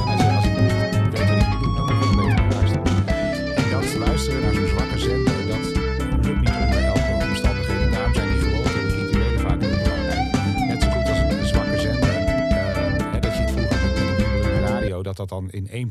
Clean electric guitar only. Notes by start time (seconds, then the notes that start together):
0.21 F#3 C4 D#4 A4
0.70 F#3 C4 D#4 A4
0.94 C4 D#4 A4
1.19 F#3 C4 D#4 A4
1.42 F3 A#3 F4 G#4
1.90 F3 A#3 F4 G#4
2.38 F3 B3 E4 A4
2.63 B3 E4 A4
2.86 F3 B3 E4 A4
3.11 G3 D4 E4 A4
3.59 G3 D4 E4 A4
4.07 G3 D4 E4 A4
4.31 D4 E4 A4
4.56 G3 D4 E4 A4
4.80 G3 D4 E4 A4
5.28 G3 D4 E4 A4
5.53 D4 E4 A4
5.76 G3 D4 E4 A4
6.00 D4 E4 A4
6.25 G3 D4 E4 A4
6.50 G3 B3 E4 A4
6.97 G3 B3 E4 A4
7.21 B3 E4 A4
7.46 G3 B3 E4 A4
7.70 B3 E4 A4
7.94 G3 B3 E4 A4
8.17 E3 C4 D4 A4
8.66 E3 C4 D4 A4
9.15 E3 C4 D4 A4
9.39 C4 D4 A4
9.86 G3 D4 E4 A4
10.34 G3 D4 E4 A4
10.81 G3 D4 E4 A4
11.07 D4 E4 A4
11.55 G3 D4 E4 A4
12.03 G3 D4 E4 A4
12.28 D4 E4 A4
12.52 G3 D4 E4 A4
12.75 D4 E4 A4
13.00 G3 D4 E4 A4
13.24 G3 B3 E4 A4
13.72 G3 B3 E4 A4
13.96 B3 E4 A4
14.20 G3 B3 E4 A4
14.44 B3 E4 A4